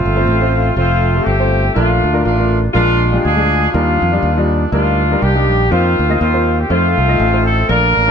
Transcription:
Already playing: horn section A3 C4 F4
0.06 fingered electric bass G1
0.16 upright piano A3 C4 F4 C5
0.27 fingered electric bass A1
0.40 upright piano A3 C4 F4 C5
0.76 fingered electric bass F1, upright piano A3 C4 F4 C5, horn section A3 C4 F4
1.15 upright piano A3 C4 F4 G4
1.24 fingered electric bass G1, horn section C4 G4
1.39 upright piano A3 C4 F4 C5
1.74 fingered electric bass A#1, upright piano A#2 A3 D4 F4 A#4, horn section A3 D4 F4
2.04 fingered electric bass D2
2.13 upright piano A3 D4 F4 A#4
2.25 fingered electric bass A1, horn section A3 D4 F4
2.38 upright piano A3 D4 F4 A#4
2.73 fingered electric bass A#1, upright piano A#2 G#3 D4 F4 A#4, horn section G#3 D4 F4
3.12 upright piano G#3 D4 F4 G4
3.22 fingered electric bass D2, horn section D4 F4 G#4
3.36 upright piano G#3 D4 F4 G#4
3.72 fingered electric bass D#2, upright piano D#3 G3 D4 D#4 A#4, horn section A#3 D4 F4
4.02 fingered electric bass F2
4.12 upright piano G3 D4 D#4 F4
4.23 fingered electric bass D#2
4.36 upright piano G3 D4 D#4 F4
4.72 fingered electric bass D2, upright piano G3 D4 D#4 A#4, horn section A#3 D4 F4
5.11 upright piano G3 D4 D#4 A#4
5.21 fingered electric bass C2, horn section A#3 D4 G4
5.35 upright piano G3 D4 D#4 G4
5.50 fingered electric bass A#1
5.70 fingered electric bass F2, upright piano A#3 D#4 F4 C5, horn section A#3 C4 F4
5.99 fingered electric bass D2
6.09 upright piano A#3 D#4 F4 D#5
6.19 fingered electric bass D#2, horn section A#3 C4 F4
6.33 upright piano A#3 D#4 F4 C5
6.58 horn section G4
6.69 fingered electric bass F2, upright piano A3 D#4 F4 C5, horn section A3 C4 F4
6.97 fingered electric bass C2
7.08 upright piano A3 D#4 F4 D#5
7.20 fingered electric bass A1
7.33 upright piano A3 D#4 F4 C5
7.44 horn section A4
7.68 fingered electric bass A#1, upright piano A#2 A3 D4 F4 A#4, horn section D4 F4 A#4
7.97 fingered electric bass A1
8.07 upright piano A3 D4

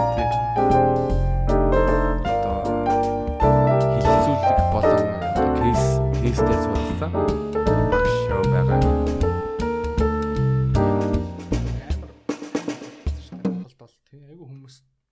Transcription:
Already playing: upright bass A#1, grand piano D5 F5 A#5
0.18 grand piano G#5, kick
0.31 grand piano G#5, closed hi-hat
0.56 grand piano G#3 C4 D4 G4 G5, open hi-hat
0.70 upright bass E1, grand piano G5, closed hi-hat
0.75 grand piano C5 D5
0.96 open hi-hat
1.09 upright bass F1, kick, open hi-hat
1.47 grand piano A3 D4 D#4 G4, closed hi-hat
1.72 grand piano A4 C5, open hi-hat
1.76 grand piano D#4
1.87 grand piano A3 D4 D#4 A4, open hi-hat
2.25 upright bass G1, grand piano A#4 D5 F5, kick, snare, open hi-hat
2.50 kick
2.64 grand piano A#3 D4 F4 A#4, closed hi-hat
2.86 grand piano A#4 G5, snare
2.90 grand piano D5
3.03 snare, closed hi-hat
3.27 muted upright bass stroke, kick
3.40 upright bass C2, grand piano A#3 D4 E4 A4 D5 A5, kick, open hi-hat
3.44 grand piano E5
3.67 grand piano G4 A#4 E5
3.80 closed hi-hat
4.04 grand piano A#3 D4 E4 A4 D5 A5, kick, crash
4.09 grand piano E5
4.18 upright bass F#2
4.43 grand piano C5 D#5 G5
4.57 upright bass F2, kick, open hi-hat
4.83 grand piano D4 D#4 G4 A4 D#5
4.97 closed hi-hat
5.22 grand piano F5, open hi-hat
5.35 upright bass D2, grand piano C4 D4 F#4 A4 C5 F#5, closed hi-hat
5.61 grand piano A5
5.74 upright bass C2, grand piano G4 A#4 E5, kick, open hi-hat
6.13 snare
6.25 snare
6.37 grand piano A#3 D4 E4 A4, floor tom
6.50 upright bass E2, snare
6.75 kick, crash
6.89 upright bass F2, kick
7.13 grand piano A3 D4 D#4 G4
7.17 grand piano G#4
7.28 upright bass D2, kick, hi-hat pedal, ride
7.53 grand piano A4, ride
7.66 upright bass A1, grand piano A3 D4 D#4 A4, kick, hi-hat pedal, ride
7.79 upright bass F1
7.91 upright bass D#1, grand piano B4
8.05 upright bass A#1, kick, snare, ride
8.29 grand piano A#4, kick
8.43 upright bass C2, kick, ride
8.68 grand piano G#3 C4 D4 G5
8.81 upright bass D2, grand piano G#4, kick, hi-hat pedal, ride
9.06 snare, ride
9.20 upright bass F2, grand piano A4, kick, ride
9.45 muted upright bass stroke
9.59 upright bass D#2, grand piano A#4, kick, hi-hat pedal, ride
9.84 kick, ride
9.97 upright bass D2, grand piano A4, kick, hi-hat pedal, ride
10.22 ride
10.36 upright bass C2, kick, ride
10.74 upright bass G2, grand piano A#3 D4 D#4 G4, kick, hi-hat pedal, ride
11.00 snare
11.13 upright bass F2, kick, ride
11.38 snare
11.51 upright bass A#1, snare
11.65 snare
11.90 kick, hi-hat pedal
12.29 snare
12.42 snare
12.55 snare
12.68 snare
12.81 snare
13.07 kick, hi-hat pedal
13.32 mid tom
13.45 mid tom

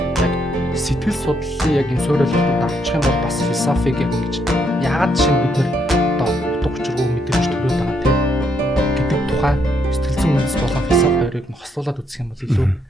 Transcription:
Already playing: steel-string acoustic guitar F3 C4 G4 A4
0.00 upright bass F1, nylon-string guitar D5
0.17 steel-string acoustic guitar F3 C4 G4 A4, nylon-string guitar C5, kick, clap
0.53 upright bass F1, steel-string acoustic guitar F3 C4 G4 A4, nylon-string guitar A4
0.72 steel-string acoustic guitar C4 G4 A4
0.89 upright bass F1, kick
1.08 steel-string acoustic guitar C4 G4 A4
1.24 nylon-string guitar G4
1.61 upright bass A1, steel-string acoustic guitar F3 C4 G4 A4, kick, clap
1.79 steel-string acoustic guitar C4 G4 A4
1.96 upright bass A#1, steel-string acoustic guitar F3 A#3 D4 A#4, kick
2.13 steel-string acoustic guitar F3 A#3 D4 A#4
2.32 upright bass A#1, steel-string acoustic guitar A#2 D3 F3 A#3 D4 A#4, nylon-string guitar C5
2.67 steel-string acoustic guitar F3 A#3 D4 A#4, tambourine
2.86 upright bass A#1, nylon-string guitar D5
3.03 steel-string acoustic guitar A#2 D3 F3 A#3 D4 A#4, nylon-string guitar C5, kick, clap
3.40 upright bass A#1, steel-string acoustic guitar F3 A#3 D4 A#4, nylon-string guitar A#4, tambourine
3.57 steel-string acoustic guitar F3 A#3 D4 A#4
3.76 upright bass A#1, kick
3.92 steel-string acoustic guitar F3 A#3 D4 A#4
4.11 nylon-string guitar A4, tambourine
4.47 upright bass D2, steel-string acoustic guitar A#2 D3 F3 A#3 D4 A#4, kick, clap
4.64 steel-string acoustic guitar F3 A#3 D4 A#4
4.82 upright bass C2, steel-string acoustic guitar F3 A#3 D4 A#4, tambourine
4.99 steel-string acoustic guitar F3 A#3 D4 A#4
5.18 upright bass D2, steel-string acoustic guitar D3 F3 D4 F4 A4, nylon-string guitar C5, kick
5.54 steel-string acoustic guitar F3 D4 F4 A4, tambourine
5.73 upright bass D2, nylon-string guitar D5
5.90 steel-string acoustic guitar D3 F3 D4 F4 A4, nylon-string guitar C5, kick, clap
6.24 upright bass D2, steel-string acoustic guitar F3 D4 F4 A4, nylon-string guitar A4, tambourine
6.41 steel-string acoustic guitar D4 F4 A4
6.62 upright bass D2, kick
6.78 steel-string acoustic guitar D4 F4 A4
6.97 nylon-string guitar G4, tambourine
7.32 upright bass F2, steel-string acoustic guitar D3 F3 D4 F4 A4, kick, clap
7.51 steel-string acoustic guitar D4 F4 A4
7.68 upright bass A#1, steel-string acoustic guitar F3 D4 F4 A4, tambourine
7.87 steel-string acoustic guitar D4 F4 A4
8.04 upright bass C2, steel-string acoustic guitar C3 G3 C4 D4 C5, nylon-string guitar C5, kick
8.40 steel-string acoustic guitar G3 C4 D4 C5
8.59 upright bass C2, nylon-string guitar D5
8.76 steel-string acoustic guitar C3 G3 C4 D4 C5, nylon-string guitar C5, kick
9.11 upright bass C2, steel-string acoustic guitar G3 C4 D4 C5, nylon-string guitar A4
9.30 steel-string acoustic guitar C4 D4 C5
9.48 upright bass C2, kick
9.64 steel-string acoustic guitar C4 D4 C5
9.84 nylon-string guitar G4
10.16 upright bass C2, steel-string acoustic guitar C3 G3 C4 D4 C5, kick
10.34 steel-string acoustic guitar C4 D4 C5, snare
10.53 upright bass G1, steel-string acoustic guitar G3 C4 D4 C5, snare
10.70 steel-string acoustic guitar C4 D4 C5, snare
10.89 upright bass F1, steel-string acoustic guitar F3 A3 C4 F4 G4, nylon-string guitar F4, kick, crash

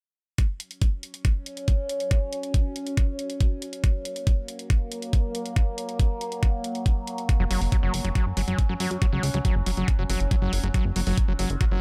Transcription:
0.38 synth drone F#3 C#4, kick, closed hi-hat
0.60 closed hi-hat
0.71 closed hi-hat
0.82 kick, closed hi-hat
1.03 closed hi-hat
1.14 closed hi-hat
1.25 kick, closed hi-hat
1.46 closed hi-hat
1.57 closed hi-hat
1.68 kick, closed hi-hat
1.89 closed hi-hat
2.00 closed hi-hat
2.11 kick, closed hi-hat
2.33 closed hi-hat
2.43 closed hi-hat
2.54 kick, closed hi-hat
2.76 closed hi-hat
2.87 closed hi-hat
2.97 kick, closed hi-hat
3.19 closed hi-hat
3.30 closed hi-hat
3.41 kick, closed hi-hat
3.62 closed hi-hat
3.73 closed hi-hat
3.84 synth drone A#3, kick, closed hi-hat
4.05 closed hi-hat
4.16 closed hi-hat
4.27 kick, closed hi-hat
4.48 closed hi-hat
4.59 closed hi-hat
4.70 kick, closed hi-hat
4.92 closed hi-hat
5.02 closed hi-hat
5.13 kick, closed hi-hat
5.35 closed hi-hat
5.46 closed hi-hat
5.56 kick, closed hi-hat
5.78 closed hi-hat
5.89 closed hi-hat
6.00 kick, closed hi-hat
6.21 closed hi-hat
6.32 closed hi-hat
6.43 kick, closed hi-hat
6.64 closed hi-hat
6.75 closed hi-hat
6.86 kick, closed hi-hat
7.07 closed hi-hat
7.18 closed hi-hat
7.29 synth drone C#4, kick, closed hi-hat
7.40 analog synth bass F#1, acid bass F#3
7.51 analog synth bass F#1, acid bass F#3, open hi-hat
7.61 analog synth bass F#1, open hi-hat
7.72 acid bass F#3, kick, closed hi-hat
7.83 analog synth bass F#1, acid bass F#3
7.94 analog synth bass F#1, open hi-hat
8.05 analog synth bass F#1, acid bass F#3, closed hi-hat
8.15 acid bass F#3, kick, closed hi-hat
8.26 analog synth bass F#1
8.37 analog synth bass G1, acid bass F#3, open hi-hat
8.48 analog synth bass F#1, acid bass F#3, closed hi-hat
8.59 kick, closed hi-hat
8.69 analog synth bass F#2, acid bass F#3
8.80 analog synth bass F#2, acid bass F#3, open hi-hat
8.91 analog synth bass F#2, closed hi-hat
9.02 acid bass F#3, kick, closed hi-hat
9.12 analog synth bass C#2, acid bass F#3
9.23 analog synth bass C#2, open hi-hat
9.34 analog synth bass C#2, acid bass F#3, closed hi-hat
9.45 acid bass F#3, kick, closed hi-hat
9.56 analog synth bass F#1
9.66 analog synth bass F#1, acid bass F#3, open hi-hat
9.77 analog synth bass F#1, acid bass F#3, closed hi-hat
9.88 kick, closed hi-hat
9.99 analog synth bass F#1, acid bass F#3
10.10 analog synth bass F#1, acid bass F#3, open hi-hat
10.20 analog synth bass F#1, closed hi-hat
10.31 acid bass F#3, kick, closed hi-hat
10.42 analog synth bass F#1, acid bass F#3
10.53 analog synth bass F#1, open hi-hat
10.64 analog synth bass F#1, acid bass F#3, closed hi-hat
10.74 acid bass F#3, synth drone F4, kick, closed hi-hat
10.85 analog synth bass F#1
10.96 analog synth bass F#1, acid bass F#3, open hi-hat
11.07 analog synth bass F#1, acid bass F#3, open hi-hat
11.18 kick, closed hi-hat
11.28 analog synth bass F#1, acid bass F#3
11.39 analog synth bass F#1, acid bass F#3, open hi-hat
11.50 analog synth bass F#1, closed hi-hat
11.61 acid bass F#3, kick, closed hi-hat
11.71 analog synth bass F#1, acid bass F#3

